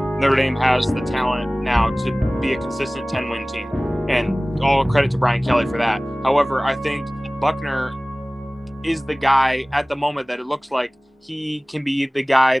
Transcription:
0.00 0.83 G#1 medium
0.00 0.83 G#2 soft
0.00 0.44 C#4 medium
0.00 0.45 C#4 medium
0.00 0.84 D#4 medium
0.00 0.45 F#4 medium
0.00 0.41 G#4 medium
0.00 0.46 G#4 medium
0.00 0.46 D#5 medium
0.00 closed hi-hat soft
0.45 1.73 C#4 medium
0.45 1.73 F#4 medium
0.45 1.77 A#4 loud
0.45 closed hi-hat soft
0.86 1.72 G#1 medium
0.86 2.18 G#2 medium
0.86 1.77 A#3 medium
0.86 1.78 F#4 soft
0.86 1.78 G#4 soft
0.86 0.94 C5 medium
0.86 snare loud
0.86 closed hi-hat medium
0.94 1.81 C#5 medium
1.31 closed hi-hat soft
1.76 2.19 C2 medium
1.76 2.23 C5 medium
1.76 kick medium
1.76 closed hi-hat soft
2.21 3.69 C#2 loud
2.21 3.69 C#3 medium
2.21 3.22 A#3 medium
2.21 3.22 D#4 medium
2.21 3.22 F4 medium
2.21 4.24 F4 medium
2.21 4.24 A#4 medium
2.21 2.30 C5 medium
2.21 4.28 C#5 medium
2.21 kick loud
2.21 closed hi-hat medium
2.29 3.26 C#5 medium
2.70 closed hi-hat soft
3.20 closed hi-hat soft
3.71 4.86 G#1 medium
3.71 4.88 A#3 medium
3.71 4.88 D#4 medium
3.71 4.88 F4 medium
3.71 3.81 F#4 medium
3.71 snare soft
3.78 4.91 G#4 medium
4.27 high tom medium
4.55 mid tom medium
4.85 5.45 C2 medium
4.85 mid tom medium
5.44 9.64 C#2 medium
5.44 9.61 A#3 medium
5.44 9.63 D#4 medium
5.44 open hi-hat medium
5.48 9.66 C#2 medium
5.48 9.66 F4 medium
5.48 9.66 C#5 medium
5.48 9.67 C#5 medium
5.48 snare medium

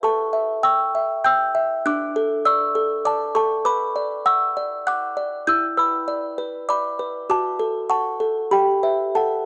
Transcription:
0.03 1.81 A4 medium
0.03 0.60 A5 medium
0.03 0.61 C#6 loud
0.33 0.82 E5 medium
0.63 1.12 G5 medium
0.63 1.21 C#6 medium
0.63 1.22 E6 loud
0.95 1.43 E5 medium
1.24 1.73 G5 medium
1.24 1.82 E6 medium
1.24 1.83 G6 loud
1.55 1.85 E5 medium
1.86 3.61 D4 medium
1.86 2.42 D6 loud
1.86 2.43 F#6 loud
2.16 2.63 A4 medium
2.45 2.93 D5 medium
2.45 3.01 C#6 loud
2.45 3.02 E6 loud
2.75 3.23 A4 medium
3.05 3.53 D5 medium
3.05 3.34 A5 medium
3.05 3.34 D6 loud
3.35 3.65 A4 medium
3.35 3.64 A5 medium
3.35 3.64 C#6 loud
3.65 5.43 B4 medium
3.65 4.22 B5 medium
3.65 4.23 D6 loud
3.96 4.44 D5 medium
4.26 4.74 F#5 medium
4.26 4.83 C#6 loud
4.26 4.84 E6 loud
4.57 5.05 D5 medium
4.87 5.35 F#5 medium
4.87 5.44 D6 loud
4.87 5.45 F#6 loud
5.17 5.47 D5 medium
5.47 7.26 E4 medium
5.47 5.76 E6 loud
5.47 5.76 G6 loud
5.77 6.26 B4 medium
5.77 6.65 B5 medium
5.77 6.65 E6 loud
6.08 6.56 D5 medium
6.38 6.87 B4 medium
6.69 7.17 D5 medium
6.69 6.97 B5 medium
6.69 6.98 D6 loud
6.99 7.29 B4 medium
7.30 8.49 F#4 medium
7.30 7.87 A5 medium
7.30 7.88 D6 loud
7.59 8.09 A4 medium
7.90 8.39 F#5 medium
7.90 8.48 A5 medium
7.90 8.49 C#6 loud
8.20 8.52 A4 medium
8.51 9.14 G4 medium
8.51 9.12 G5 medium
8.51 9.13 B5 medium
8.83 9.12 B4 soft
8.83 9.13 E5 soft
9.15 9.45 A4 medium
9.15 9.45 F#5 medium
9.15 9.45 A5 medium

